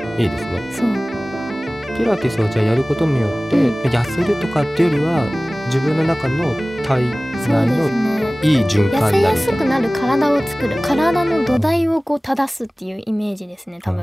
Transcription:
Already playing: grand piano A3 D4 F4
0.00 grand piano A1, bagpipes B4 C5
0.23 grand piano A3 D4 F4, bagpipes A4
0.38 grand piano A3 D4 F4, bagpipes A4 B4
0.57 grand piano C2, bagpipes B4
0.78 grand piano G3 C4 E4, bagpipes A4
0.95 grand piano G3 C4 E4, bagpipes G4
1.09 bagpipes G4 A4
1.13 grand piano G1
1.32 grand piano G3 C4 E4
1.49 grand piano G3 C4 E4, bagpipes A4
1.63 grand piano D2, bagpipes A4 B4
1.83 grand piano D4, bagpipes D5
1.87 grand piano A3 F4, bagpipes C5
2.04 grand piano A3 D4 F4, bagpipes D5
2.18 grand piano A1, bagpipes B4 E5
2.38 bagpipes A4 D5
2.42 grand piano A3 D4 F4
2.56 grand piano A3 D4, bagpipes A4 B4
2.60 grand piano F4
2.77 grand piano D2, bagpipes D5
2.95 grand piano A3 D4 E4
3.14 grand piano A3 D4 E4
3.31 grand piano A1
3.51 grand piano A3 D4 E4
3.68 grand piano A3 D4 E4
3.86 grand piano D2, bagpipes A4
4.05 grand piano A2, bagpipes C5 D5
4.21 grand piano F3, bagpipes E5
4.26 bagpipes D5
4.40 grand piano A3, bagpipes B4
4.59 grand piano D3, bagpipes D5
4.63 bagpipes A4
4.76 grand piano A3, bagpipes A4 B4
4.93 grand piano C2, bagpipes B4 D5
5.15 grand piano G2, bagpipes A4
5.33 grand piano E3, bagpipes G4
5.48 grand piano G3, bagpipes G4 A4
5.70 grand piano C3
5.86 grand piano G3, bagpipes A4
6.01 grand piano D2, bagpipes A4 B4
6.25 grand piano A2, bagpipes C5
6.42 grand piano F3, bagpipes D5
6.58 grand piano A3, bagpipes B4
6.78 grand piano D3, bagpipes A4
6.87 bagpipes B4 D5
6.95 grand piano A3, bagpipes A4
7.12 grand piano C2, bagpipes C5
7.33 grand piano G2, bagpipes G4
7.46 grand piano E3, bagpipes B4
7.50 bagpipes A4
7.67 grand piano G3, bagpipes G4
7.87 grand piano C3
8.04 grand piano G3
8.18 grand piano D2, flute A4, bagpipes B4
8.22 bagpipes A4
8.40 grand piano A2, flute C5, bagpipes C5
8.55 grand piano F3, flute D5, bagpipes D5 E5
8.75 grand piano A3, flute B4, bagpipes B4
8.94 grand piano D3, flute A4, bagpipes A4 D5
9.09 grand piano A3, bagpipes A4 B4
9.14 flute A4
9.30 grand piano C2, bagpipes B4, flute B4
9.50 grand piano G2, bagpipes A4, flute A4
9.66 grand piano E3, bagpipes G4, flute G4
9.80 bagpipes G4 A4
9.85 grand piano G3, flute G4
10.06 grand piano C3
10.22 grand piano G3, flute A4, bagpipes A4
10.36 grand piano D2, bagpipes A4 B4, flute A4
10.59 grand piano A2, flute C5, bagpipes C5
10.75 grand piano F3, flute D5, bagpipes D5
10.89 grand piano A3, bagpipes E5
10.93 bagpipes B4, flute B4
11.13 grand piano D3, bagpipes A4, flute A4
11.27 grand piano A3, bagpipes B4
11.31 bagpipes A4, flute A4
11.46 grand piano D2, bagpipes D5, flute D5

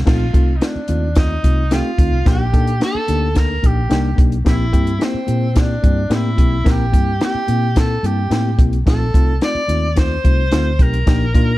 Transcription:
0.05 fingered electric bass A#1, reed electric piano A3 C4 D#4 F4, tenor saxophone F4, kick, snare, crash
0.33 fingered electric bass C2, reed electric piano A3 C4 D#4 F4, kick, closed hi-hat
0.57 reed electric piano A3, tenor saxophone D#4
0.61 reed electric piano C4 D#4 F4, tenor saxophone D4, snare, closed hi-hat
0.76 muted fingered electric bass stroke
0.88 fingered electric bass D#2, reed electric piano A3 C4 D#4 F4, closed hi-hat
1.15 reed electric piano A3 C4 D#4 F4, tenor saxophone D#4, kick, snare, closed hi-hat
1.43 fingered electric bass C2, reed electric piano A3 C4 D#4 F4, kick, closed hi-hat
1.71 reed electric piano A3 C4 D#4 G4, tenor saxophone F4, snare, closed hi-hat
1.98 fingered electric bass D2, reed electric piano A3 C4 D#4 F4, kick, closed hi-hat
2.12 fingered electric bass C2
2.25 fingered electric bass A#1, reed electric piano A#3 D4 D#4 G4, tenor saxophone G4, kick, snare, closed hi-hat
2.53 fingered electric bass A#2, reed electric piano A#3 D4 D#4 A4, kick, closed hi-hat
2.67 closed hi-hat
2.80 reed electric piano A#3 D4 D#4 G4, tenor saxophone A4, snare, closed hi-hat
2.95 muted fingered electric bass stroke
3.08 fingered electric bass D2, reed electric piano A#3 D4 D#4 G4, closed hi-hat
3.35 reed electric piano A#3 D4 D#4 A4, tenor saxophone A#4, kick, snare, closed hi-hat
3.62 fingered electric bass A#1, reed electric piano A#3 D4 D#4 G4, kick, closed hi-hat
3.67 tenor saxophone G4
3.90 fingered electric bass C2, reed electric piano A#3 D4 D#4 G4, snare, closed hi-hat
4.16 fingered electric bass B1, reed electric piano A#3 D4 D#4 G4, kick, closed hi-hat
4.32 closed hi-hat
4.45 fingered electric bass A#1, reed electric piano A#3 C4 E4 G4, tenor saxophone E4, kick, snare, closed hi-hat
4.72 fingered electric bass G2, reed electric piano A#3 C4 E4 G4, kick, closed hi-hat
4.87 closed hi-hat
4.99 reed electric piano A#3 C4 E4 G4, snare, closed hi-hat
5.04 tenor saxophone C4
5.14 muted fingered electric bass stroke
5.27 fingered electric bass A#2, reed electric piano A#3 C4 E4 G4, closed hi-hat
5.54 reed electric piano A#3 C4 E4 G4, kick, snare, closed hi-hat
5.60 tenor saxophone D4
5.82 fingered electric bass G2, reed electric piano A#3 C4 E4 G4, kick, closed hi-hat
6.10 fingered electric bass A2, reed electric piano A#3 C4 E4 G4, snare, closed hi-hat
6.15 tenor saxophone E4
6.37 fingered electric bass B1, reed electric piano A#3 C4 E4 G4, kick, closed hi-hat
6.64 fingered electric bass A#1, reed electric piano A#3 C4 E4 A#4, kick, snare, closed hi-hat
6.70 tenor saxophone G4
6.92 fingered electric bass G2, reed electric piano A#3 C4 E4 G4, kick, closed hi-hat
7.20 reed electric piano A#3 C4 E4 G4, snare, closed hi-hat
7.24 tenor saxophone G4
7.34 muted fingered electric bass stroke
7.47 fingered electric bass A#2, reed electric piano A#3 C4 E4 G4, closed hi-hat
7.75 reed electric piano A#3 C4 E4 A4, kick, snare, closed hi-hat
7.79 tenor saxophone A4
8.03 fingered electric bass G2, reed electric piano A#3 C4 E4 G4, tenor saxophone G4, closed hi-hat
8.30 fingered electric bass A2, reed electric piano A#3 C4 E4 G4, snare, closed hi-hat
8.58 fingered electric bass B1, reed electric piano A#3 C4 E4 G4, kick, closed hi-hat
8.73 closed hi-hat
8.86 fingered electric bass A#1, reed electric piano A3 C4 D#4 F4, tenor saxophone A4, kick, snare, closed hi-hat
9.14 fingered electric bass C2, reed electric piano A3 C4 D#4 F4, kick, closed hi-hat
9.41 reed electric piano A3 C4 D#4 F4, tenor saxophone D5, snare, closed hi-hat
9.55 muted fingered electric bass stroke
9.68 fingered electric bass D#2, reed electric piano A3 C4 D#4 F4, closed hi-hat
9.95 reed electric piano A3 C4 D#4 F4, tenor saxophone C5, kick, snare, closed hi-hat
10.24 fingered electric bass C2, reed electric piano A3 C4 D#4 F4, kick, closed hi-hat
10.51 fingered electric bass D2, reed electric piano A3 C4 D#4 F4, snare, closed hi-hat
10.79 fingered electric bass B1, reed electric piano A3 C4 D#4 G4, tenor saxophone A#4, kick, closed hi-hat
10.94 closed hi-hat
11.06 fingered electric bass A#1, reed electric piano A#3 D4 D#4 G4, kick, snare, closed hi-hat
11.34 fingered electric bass A#2, reed electric piano A#3 D4 D#4 F4, kick, closed hi-hat

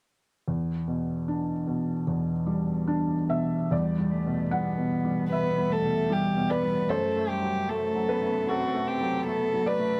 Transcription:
0.48 felt piano E2
0.88 felt piano B2
1.28 felt piano D4
1.67 felt piano B2
2.07 felt piano E2
2.46 felt piano G3
2.87 felt piano D4
3.29 felt piano B2 E5
3.71 felt piano E2 D5, cello G3
3.98 felt piano G3
4.12 cello A3
4.26 felt piano B2
4.51 felt piano G3 F#5, cello B3
4.78 felt piano B2
5.05 felt piano G3
5.29 felt piano B2 E5, cello B3, violin B4
5.58 felt piano G3
5.70 cello A3, violin A4
5.84 felt piano B2
6.10 felt piano G3, cello G3, violin G4
6.37 felt piano B2
6.49 cello B3, violin B4, felt piano D5
6.63 felt piano G3
6.89 felt piano F#2 C5, cello A3, violin A4
7.16 felt piano A3
7.28 cello G3, violin G4
7.42 felt piano F#3
7.67 cello A3, felt piano A3, violin A4
7.95 felt piano F#3
8.07 cello B3, felt piano B4
8.20 felt piano A3
8.46 felt piano F#3 A4, cello C4, violin F#4
8.74 felt piano A3
8.86 cello C4, violin G4
9.01 felt piano F#3
9.24 felt piano A3, cello B3, violin A4
9.54 felt piano F#3
9.64 cello A3, violin B4, felt piano D5
9.79 felt piano A3

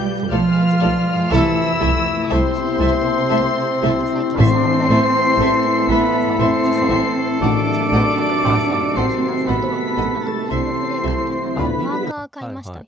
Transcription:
Already playing: harp B2 A3 B3 F4 A4 B4 D5 F5, cello section G3, violin section G6
0.05 harp D6
0.31 double bass section B1, cello section F3, viola section A3 F4, cor anglais F4, violin section A4 D5 F6, harp F5, flute F5
0.56 harp B4
0.81 double bass section B1, viola section A3 F4, violin section A4 D5, harp D5
1.07 harp F4
1.31 double bass section C2, trombone section C3 E3, harp C3, cello section E3, viola section A3 E4, french horn section A3 E4, cor anglais E4, violin section A4 E5 E6, trumpet A4, flute E5
1.57 harp C4
1.80 double bass section C2, harp A3, viola section A3 E4, violin section A4 E5
2.06 harp E4
2.30 double bass section C2, cello section C3, viola section A3 E4, cor anglais C4, violin section A4 E5 C6, harp A4, flute C5
2.55 harp E4
2.80 double bass section C2, viola section A3 E4, violin section A4 E5, harp E5
3.06 harp A5
3.30 double bass section C2, viola section A3 E4, violin section A4 E5, harp E5
3.56 harp A4
3.83 double bass section C2, viola section A3 E4, harp E4, violin section A4 E5
4.12 harp A3
4.36 double bass section A1, trombone section A2 E3, timpani A2, harp A2, french horn section A3 E4, viola section A3 E4, cello section C4, trumpet A4, violin section A4 E5 C7, cor anglais C5, flute C6
4.65 harp E3
4.89 double bass section A1, viola section A3 E4, harp A3, violin section A4 E5
5.14 harp E4
5.38 double bass section A1, viola section A3 E4, harp A4, violin section A4 E5
5.65 harp E4
5.89 double bass section A1, viola section A3 E4, cello section B3, violin section A4 E5 B6, cor anglais B4, harp E5, flute B5
6.14 harp A5
6.39 double bass section A1, viola section A3 E4, cello section C4, violin section A4 E5 C7, cor anglais C5, harp E5, flute C6
6.65 harp A4
6.89 double bass section A1, viola section A3 E4, harp E4, violin section A4 E5
7.17 harp A3
7.40 double bass section A1, harp A2, timpani A2, trombone section C3 D#3, viola section A3 D#4, cello section D4, french horn section F#4, violin section A4 F#5 D7, cor anglais D5, flute D6
7.68 harp F#3
7.92 double bass section A1, viola section A3 D#4, harp A3, violin section A4 F#5
8.19 harp F#4
8.45 double bass section A1, viola section A3 D#4, harp A4, violin section A4 F#5
8.72 harp F#4
8.96 double bass section A1, viola section A3 D#4, cello section C4, violin section A4 F#5 C7, cor anglais C5, harp F#5, flute C6
9.23 harp A5
9.47 double bass section A1, viola section A3 D#4, cello section B3, violin section A4 F#5 B6, cor anglais B4, harp F#5, flute B5
9.74 harp A4
9.97 double bass section A1, viola section A3 D#4, harp F#4, violin section A4 F#5
10.23 cello section A3, harp A3, cor anglais A4, flute A5, violin section A6
10.49 double bass section C2, harp C3, trombone section E3, viola section A3 E4, french horn section A3 E4, cello section C4, violin section A4 E5 C7, trumpet A4, cor anglais C5, flute C6
10.77 harp C4
11.03 double bass section C2, viola section A3 E4, harp A3, violin section A4 E5
11.31 harp E4
11.52 violin section C7
11.56 double bass section D2, harp D3, trombone section D3 F3, viola section A3 F4, cello section B3, french horn section D4, violin section B4 D5 B6, trumpet B4, cor anglais B4, flute B5
11.85 harp D4

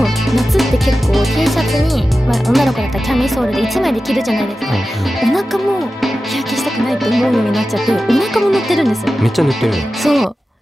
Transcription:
Already playing: analog synth bass A1, string section A3 C4 A4
0.05 overdriven electric guitar A4
0.16 overdriven electric guitar A3, closed hi-hat
0.27 snare
0.38 snare, closed hi-hat
0.49 kick
0.59 overdriven electric guitar A3, snare, closed hi-hat
0.71 kick
0.81 overdriven electric guitar C4, kick, closed hi-hat
0.92 snare
1.03 analog synth bass A1, kick, closed hi-hat
1.14 overdriven electric guitar G4, snare
1.24 overdriven electric guitar A3, closed hi-hat
1.36 overdriven electric guitar G3
1.46 snare, closed hi-hat
1.58 overdriven electric guitar A3, snare
1.68 overdriven electric guitar C4, open hi-hat
1.80 kick
1.90 closed hi-hat
2.01 kick
2.11 analog synth bass B1, kick, closed hi-hat
2.33 closed hi-hat
2.45 closed hi-hat
2.55 analog synth bass C2, overdriven electric guitar A3, snare, closed hi-hat
2.67 snare
2.76 string section A2 A3 C4 E4, overdriven electric guitar A3, closed hi-hat, impact
2.98 overdriven electric guitar A3, closed hi-hat
3.09 overdriven electric guitar D4, snare
3.20 overdriven electric guitar A3, closed hi-hat
3.32 snare
3.42 flute D5, closed hi-hat
3.53 overdriven electric guitar A4, flute D5, snare
3.63 overdriven electric guitar A3, flute E5, closed hi-hat
3.75 flute E5, snare
3.85 snare, closed hi-hat
4.07 overdriven electric guitar A3, closed hi-hat
4.18 flute E5
4.28 overdriven electric guitar C4, flute E5, closed hi-hat
4.40 snare
4.50 closed hi-hat
4.62 overdriven electric guitar G4, snare
4.72 overdriven electric guitar A3, closed hi-hat
4.83 overdriven electric guitar G3
4.94 closed hi-hat
5.05 overdriven electric guitar A3, snare
5.15 overdriven electric guitar C4, flute E5, open hi-hat
5.27 flute E5
5.37 closed hi-hat
5.59 closed hi-hat
5.81 closed hi-hat
5.92 closed hi-hat
6.03 overdriven electric guitar A3, snare, closed hi-hat
6.14 snare
6.24 overdriven electric guitar A3, closed hi-hat
6.46 overdriven electric guitar A3, closed hi-hat
6.57 overdriven electric guitar D4, snare
6.68 overdriven electric guitar A3, closed hi-hat
6.80 snare
6.89 flute D5, closed hi-hat
7.01 overdriven electric guitar A4, flute D5, snare
7.11 overdriven electric guitar A3, flute E5, closed hi-hat
7.22 flute E5, snare
7.33 flute C5, snare, closed hi-hat
7.44 flute C5
7.55 overdriven electric guitar A3, closed hi-hat
7.76 overdriven electric guitar C4, flute A4, closed hi-hat
7.87 flute G4, snare
7.98 closed hi-hat
8.10 overdriven electric guitar G4, snare
8.20 overdriven electric guitar A3, closed hi-hat
8.31 overdriven electric guitar G3
8.42 closed hi-hat
8.53 overdriven electric guitar A3, snare
8.63 overdriven electric guitar C4, open hi-hat
8.74 flute G4
8.85 flute G4, closed hi-hat
9.07 snare, closed hi-hat
9.18 snare
9.29 closed hi-hat
9.40 snare
9.50 overdriven electric guitar A3, closed hi-hat
9.62 snare
9.72 overdriven electric guitar A3, string section D4, closed hi-hat
9.94 overdriven electric guitar A3, closed hi-hat
10.05 overdriven electric guitar D4, snare
10.15 overdriven electric guitar A3, closed hi-hat

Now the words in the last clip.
そう夏って結構 T シャツに、まあ、女の子だったらキャミソールで1枚で着るじゃないですか、うんうん。お腹も日焼けしたくないって思うようになっちゃってお腹も塗ってるんです。めっちゃ塗ってるね。そ